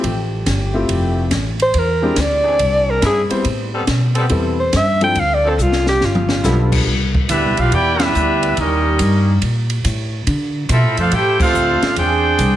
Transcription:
0.02 upright bass A1, trombone section F3 A3 G4, kick, ride
0.46 upright bass G1, kick, snare, hi-hat pedal, ride
0.74 upright piano A3 C4 E4 F4 G4
0.89 upright bass F1, kick, ride
1.31 upright bass A1, kick, snare, hi-hat pedal, ride
1.60 alto saxophone C5, ride
1.74 upright bass E2, kick, ride
1.78 alto saxophone A#4
2.02 upright piano G#3 C4 D4 E4 G4
2.16 upright bass D2, kick, snare, hi-hat pedal, ride
2.21 alto saxophone D5
2.43 trombone section E3 C4 D4 G#4
2.59 upright bass C2, kick, ride
2.90 alto saxophone A#4
3.02 upright bass G2, trombone section E3 C4 D4 E4, kick, snare, hi-hat pedal, ride
3.06 alto saxophone G#4
3.29 upright piano G3 B3 C4 E4 C5, muted upright bass stroke, ride
3.44 upright bass A2, kick, ride
3.73 trombone section G3 B3 C4 A4
3.87 upright bass B2, kick, snare, hi-hat pedal, ride
4.15 trombone section G3 B3 C4 A4, ride
4.29 upright bass E2, upright piano G3 B3 C4 E4 A4, kick, ride
4.60 alto saxophone C5
4.73 upright bass G2, alto saxophone E5, kick, snare, hi-hat pedal, ride
5.01 upright piano F3 C4 D4 E4 A4, alto saxophone G5, ride
5.15 upright bass D2, alto saxophone F5, kick, ride
5.34 alto saxophone D5
5.43 trombone section F3 C4 D4 A4
5.49 alto saxophone A4
5.58 upright bass C2, hi-hat pedal
5.62 alto saxophone F4
5.72 snare
5.86 alto saxophone G4, snare
6.00 upright bass G1, snare
6.05 alto saxophone F4
6.15 mid tom
6.29 snare
6.43 upright bass B1, trombone section F3 B3 D4 E4, upright piano G3 B3 D4 F4 A4, snare, hi-hat pedal
6.72 kick, crash
6.86 upright bass C2, kick
7.15 kick
7.28 upright bass D2, trombone section G3 B3 E4, trumpet section D4 G4 B4 E5, kick, hi-hat pedal, ride
7.43 upright bass C2
7.57 upright bass B1, trumpet section D4 G4 B4 F5, trombone section F4, ride
7.72 upright bass E2, trombone section B3 E4 G4, trumpet section E4 B4 D5 G5, kick, ride
8.00 trombone section G3 B3 E4, trumpet section D4 G4 B4 E5, snare, ride
8.15 upright bass D2, hi-hat pedal
8.43 ride
8.57 upright bass D#2, trombone section G3 A#3 D#4, trumpet section C#4 G4 A#4 D#5, kick, ride
8.99 upright bass G2, kick, hi-hat pedal, ride
9.42 upright bass A#2, kick, ride
9.70 ride
9.84 upright bass A2, kick, hi-hat pedal, ride
10.27 upright bass D3, kick, ride
10.69 upright bass B2, trumpet section C4 F4 A4 E5, trombone section E4, kick, hi-hat pedal, ride
10.83 upright bass A2
10.97 upright bass F2, trombone section A3 C4 F4, trumpet section D4 A4 C5 F5, ride
11.12 upright bass A2, trumpet section E4 A4 C5 G5, trombone section G4, kick, ride
11.40 trombone section A3 C4 F4, trumpet section D4 A4 C5 F5, kick, crash
11.53 upright bass D2, hi-hat pedal
11.81 muted upright bass stroke, snare, ride
11.96 upright bass E2, trombone section C4 D4 G#4, trumpet section D4 G#4 C5 G5, kick, ride
12.39 upright bass C2, kick, hi-hat pedal, ride

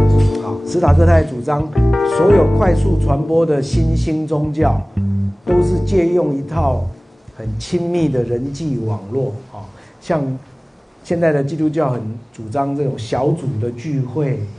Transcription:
Already playing: fingered electric bass G1, reed electric piano A#3 D4 F4 A4
0.88 fingered electric bass F1
1.59 muted fingered electric bass stroke
1.75 fingered electric bass A#1, reed electric piano E4 G4
1.93 reed electric piano G4 A#4
2.12 reed electric piano A#4 D5
2.28 fingered electric bass G1, reed electric piano A#3 D4 E4 A4
2.66 fingered electric bass G1
3.73 fingered electric bass A#1
4.44 muted fingered electric bass stroke
4.61 fingered electric bass G1
4.79 muted fingered electric bass stroke
4.97 fingered electric bass G2
5.47 fingered electric bass G1, reed electric piano A#3 D4 F4 A4
6.56 fingered electric bass F1
7.28 muted fingered electric bass stroke
7.45 fingered electric bass A#1
7.95 reed electric piano A3 A#3 D4 F4
7.99 fingered electric bass G1
8.35 fingered electric bass G1
9.42 muted fingered electric bass stroke
9.58 fingered electric bass A1
10.12 reed electric piano A#5, muted fingered electric bass stroke
10.30 fingered electric bass F1
10.49 reed electric piano F4 A4 G5
10.67 reed electric piano A4 C5 F5
10.85 reed electric piano A#4 D5
11.04 reed electric piano G4 A#4

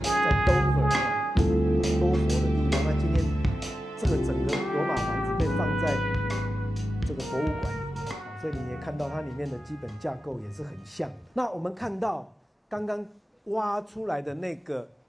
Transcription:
Already playing: string section D#3 F#3 C#4 G#4, reed electric piano G#3 C#4 F4 F#4 A#4
0.04 muted trumpet G#4, closed hi-hat
0.31 kick
0.47 fingered electric bass C#2, kick, closed hi-hat
0.80 muted trumpet G#4
0.91 closed hi-hat
0.95 cross-stick
1.35 fingered electric bass D2, string section D3 C4 G4 E5, reed electric piano G3 C4 E4 F4, kick, closed hi-hat
1.40 reed electric piano A4
1.83 fingered electric bass D2, closed hi-hat
2.13 cross-stick
2.30 closed hi-hat
2.72 cross-stick, closed hi-hat
3.15 string section A4, kick, closed hi-hat
3.45 kick
3.62 closed hi-hat
4.05 fingered electric bass C2, reed electric piano G3 C4 E4 F4 G4, kick, closed hi-hat
4.49 closed hi-hat
4.53 muted trumpet G4, cross-stick
4.97 fingered electric bass A1, closed hi-hat
5.38 fingered electric bass G#1, reed electric piano F#3 B3 C#4 D#4, string section G#3 B3 F#4, kick, closed hi-hat
5.42 reed electric piano G#4, muted trumpet B4
5.87 closed hi-hat
6.14 kick
6.30 cross-stick, closed hi-hat
6.76 closed hi-hat
7.03 kick
7.20 muted trumpet A#4, closed hi-hat
7.47 kick
7.63 fingered electric bass F#1, kick, closed hi-hat
7.95 muted trumpet A#4, closed hi-hat
8.07 closed hi-hat
8.11 muted trumpet F#4, cross-stick
8.52 fingered electric bass D#2, string section D#3 C#4 G#4 F5, reed electric piano F3 A#3 C#4 F5, kick, closed hi-hat
8.57 reed electric piano F#3 G#4
9.00 fingered electric bass D#2, muted trumpet A#4, closed hi-hat
9.30 cross-stick
9.45 muted trumpet G#4, closed hi-hat
9.88 cross-stick, closed hi-hat
10.32 muted trumpet D#5, kick, open hi-hat
10.61 kick, closed hi-hat
10.79 closed hi-hat
11.21 fingered electric bass C#2, kick, closed hi-hat

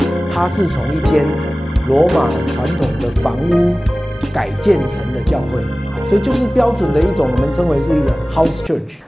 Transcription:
Already playing: upright piano C#3 C5
0.00 fingered electric bass F2, upright piano G#3 C#4 F4 B4, tonewheel organ F4 C5 C#5, snare, clap
0.08 upright piano C5
0.34 closed hi-hat
0.70 fingered electric bass C#2, closed hi-hat
1.04 fingered electric bass D#2, upright piano D#3 G#3 C#4 D#4 G#4, tonewheel organ F3 G#3 C#4, kick, closed hi-hat
1.14 upright piano A#4
1.41 closed hi-hat
1.76 kick, closed hi-hat
2.10 fingered electric bass D#2, upright piano D#3 G3 C#4 D#4, tonewheel organ F3 C#4 G4, snare, clap
2.14 upright piano A#4
2.30 snare
2.47 snare
2.65 snare
2.82 fingered electric bass G1, snare
3.00 snare
3.16 fingered electric bass G#1, upright piano C3 A#3 G4, tonewheel organ G#3 D#4 B4 G5, kick, closed hi-hat
3.23 tonewheel organ C5
3.51 upright piano D#5, closed hi-hat
3.86 upright piano C5, kick, closed hi-hat
4.21 fingered electric bass G1, snare, closed hi-hat
4.56 upright piano A#4, closed hi-hat
4.75 upright piano G#4
4.91 fingered electric bass C2, closed hi-hat
5.25 fingered electric bass C#2, upright piano D#3 F3 C4, tonewheel organ G#3 C4 F4 C5, kick, closed hi-hat
5.62 closed hi-hat
5.97 upright piano A#4, closed hi-hat
6.30 fingered electric bass C2, upright piano C5, snare, closed hi-hat
6.66 closed hi-hat
6.83 upright piano G#4
7.01 fingered electric bass G#1, upright piano A#4, kick, closed hi-hat
7.36 fingered electric bass A#1, upright piano C#3 G#3 C4 C5, tonewheel organ C#3 G#3 F4 G#4, kick, closed hi-hat
7.44 tonewheel organ A#4
7.71 upright piano A#4, closed hi-hat
7.90 upright piano C#5
8.01 upright piano B4
8.07 upright piano C5, kick, closed hi-hat
8.43 fingered electric bass G#1, snare, closed hi-hat
8.59 upright piano A#4

